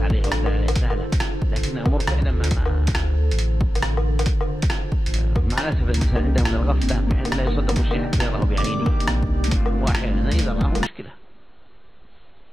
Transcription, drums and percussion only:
0.10 kick loud
0.24 closed hi-hat soft
0.24 low woodblock soft
0.32 cross-stick loud
0.32 closed hi-hat medium
0.46 low woodblock medium
0.68 closed hi-hat medium
0.68 low woodblock medium
0.76 kick loud
0.76 closed hi-hat medium
0.90 low woodblock medium
1.12 kick loud
1.12 closed hi-hat medium
1.20 cross-stick loud
1.20 closed hi-hat medium
1.42 kick medium
1.56 closed hi-hat soft
1.63 closed hi-hat medium
1.85 kick loud
1.85 low woodblock soft
2.00 closed hi-hat soft
2.07 cross-stick loud
2.07 closed hi-hat medium
2.22 kick medium
2.44 closed hi-hat medium
2.51 kick loud
2.51 closed hi-hat medium
2.65 low woodblock soft
2.87 kick loud
2.87 closed hi-hat medium
2.95 cross-stick loud
2.95 closed hi-hat medium
3.31 closed hi-hat soft
3.39 closed hi-hat medium
3.61 kick loud
3.75 closed hi-hat soft
3.75 low woodblock soft
3.82 cross-stick loud
3.82 closed hi-hat medium
3.97 low woodblock medium
4.19 closed hi-hat medium
4.19 low woodblock medium
4.26 kick loud
4.26 closed hi-hat medium
4.41 low woodblock soft
4.62 kick loud
4.62 closed hi-hat medium
4.70 cross-stick loud
4.70 closed hi-hat medium
4.92 kick medium
5.06 closed hi-hat soft
5.14 closed hi-hat medium
5.36 kick loud
5.36 low woodblock soft
5.50 closed hi-hat soft
5.58 cross-stick loud
5.58 closed hi-hat medium
5.72 kick medium
5.94 closed hi-hat medium
6.01 kick loud
6.01 closed hi-hat medium
6.16 low woodblock soft
6.38 kick loud
6.38 closed hi-hat medium
6.45 cross-stick loud
6.45 closed hi-hat medium
6.82 closed hi-hat soft
6.89 closed hi-hat soft
7.11 kick loud
7.25 closed hi-hat soft
7.25 low woodblock soft
7.32 cross-stick loud
7.32 closed hi-hat medium
7.47 low woodblock medium
7.69 closed hi-hat soft
7.69 low woodblock medium
7.76 kick loud
7.76 closed hi-hat soft
7.91 low woodblock medium
8.13 kick loud
8.13 closed hi-hat soft
8.20 cross-stick loud
8.20 closed hi-hat soft
8.42 kick medium
8.57 closed hi-hat soft
8.64 closed hi-hat medium
8.86 kick loud
8.86 low woodblock soft
9.00 closed hi-hat soft
9.07 cross-stick medium
9.07 closed hi-hat soft
9.23 kick medium
9.44 closed hi-hat medium
9.51 kick loud
9.51 closed hi-hat medium
9.66 low woodblock medium
9.87 kick medium
9.87 closed hi-hat medium
9.95 cross-stick loud
9.95 closed hi-hat medium
10.32 closed hi-hat soft
10.39 closed hi-hat medium
10.61 kick loud
10.75 closed hi-hat soft
10.75 low woodblock soft
10.83 cross-stick loud
10.83 closed hi-hat medium

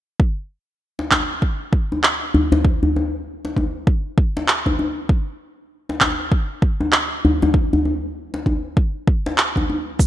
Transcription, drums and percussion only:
0.20 kick loud
0.99 djembe slap soft
1.11 kick medium
1.11 clap medium
1.11 djembe tone medium
1.42 kick medium
1.73 kick loud
1.92 djembe tone medium
2.04 clap medium
2.34 djembe bass medium
2.52 djembe slap medium
2.52 djembe bass medium
2.65 kick loud
2.83 djembe bass medium
2.96 djembe tone medium
3.45 djembe slap soft
3.57 kick medium
3.57 djembe tone medium
3.87 kick loud
4.18 kick loud
4.37 djembe slap medium
4.48 clap medium
4.66 kick medium
4.66 djembe tone medium
4.79 djembe tone medium
5.09 kick loud
5.89 djembe slap soft
6.01 kick medium
6.01 clap medium
6.01 djembe tone medium
6.32 kick loud
6.62 kick loud
6.80 djembe tone medium
6.92 clap medium
7.25 djembe bass medium
7.42 djembe slap medium
7.42 djembe bass medium
7.54 kick loud
7.73 djembe bass medium
7.85 djembe tone soft
8.34 djembe slap soft
8.46 kick medium
8.46 djembe tone medium
8.77 kick loud
9.07 kick loud
9.26 djembe slap medium
9.38 clap medium
9.56 kick medium
9.56 djembe tone medium
9.70 djembe tone soft
9.99 kick loud
9.99 cabasa soft

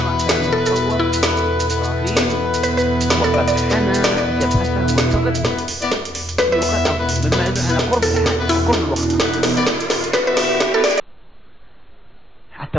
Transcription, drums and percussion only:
0.19 closed hi-hat medium
0.19 maracas medium
0.29 snare loud
0.29 closed hi-hat soft
0.29 maracas medium
0.43 maracas soft
0.66 closed hi-hat medium
0.66 maracas medium
0.76 closed hi-hat soft
0.76 maracas soft
0.90 maracas soft
1.13 closed hi-hat medium
1.13 maracas medium
1.23 snare loud
1.23 closed hi-hat soft
1.23 maracas soft
1.37 maracas soft
1.60 closed hi-hat medium
1.60 maracas medium
1.70 closed hi-hat soft
1.70 maracas medium
1.83 maracas soft
2.07 closed hi-hat medium
2.07 maracas medium
2.16 snare loud
2.16 closed hi-hat soft
2.16 maracas medium
2.30 maracas soft
2.54 closed hi-hat medium
2.54 maracas medium
2.63 closed hi-hat soft
2.63 maracas medium
2.78 maracas soft
3.01 closed hi-hat medium
3.01 maracas medium
3.10 snare loud
3.10 closed hi-hat medium
3.10 maracas soft
3.24 maracas soft
3.48 closed hi-hat medium
3.48 maracas medium
3.57 closed hi-hat medium
3.57 maracas medium
3.70 snare soft
3.70 maracas soft
3.94 closed hi-hat medium
3.94 maracas medium
4.04 snare loud
4.04 closed hi-hat medium
4.04 maracas medium
4.18 maracas soft
4.41 closed hi-hat medium
4.41 maracas medium
4.51 closed hi-hat soft
4.51 maracas medium
4.64 maracas soft
4.88 closed hi-hat medium
4.88 maracas medium
4.98 snare loud
4.98 closed hi-hat medium
4.98 maracas medium
5.11 maracas soft
5.35 closed hi-hat medium
5.35 maracas medium
5.45 kick loud
5.45 snare soft
5.45 closed hi-hat medium
5.58 closed hi-hat medium
5.68 open hi-hat loud
5.82 closed hi-hat soft
5.92 kick loud
5.92 snare soft
6.05 closed hi-hat medium
6.15 open hi-hat medium
6.29 closed hi-hat medium
6.38 kick loud
6.38 snare soft
6.38 closed hi-hat medium
6.62 open hi-hat loud
6.85 kick loud
6.85 snare medium
6.85 closed hi-hat medium
7.09 open hi-hat loud
7.16 closed hi-hat medium
7.23 closed hi-hat medium
7.32 kick loud
7.32 snare medium
7.32 closed hi-hat medium
7.46 closed hi-hat soft
7.56 open hi-hat loud
7.69 closed hi-hat medium
7.79 kick loud
7.79 snare medium
7.93 closed hi-hat medium
8.03 open hi-hat loud
8.16 closed hi-hat medium
8.26 kick loud
8.26 snare medium
8.26 closed hi-hat medium
8.49 open hi-hat loud
8.73 kick loud
8.73 snare medium
8.73 closed hi-hat medium
8.96 open hi-hat loud
9.03 closed hi-hat medium
9.10 closed hi-hat medium
9.20 kick loud
9.20 snare medium
9.20 closed hi-hat medium
9.34 closed hi-hat medium
9.43 snare medium
9.43 open hi-hat loud
9.57 closed hi-hat soft
9.67 kick loud
9.67 snare medium
9.80 closed hi-hat medium
9.90 snare medium
9.90 open hi-hat loud
10.04 closed hi-hat medium
10.13 kick loud
10.13 snare medium
10.13 closed hi-hat medium
10.37 snare medium
10.37 open hi-hat loud
10.60 kick loud
10.60 snare medium
10.60 closed hi-hat medium
10.84 snare medium
10.84 open hi-hat loud
10.91 closed hi-hat medium

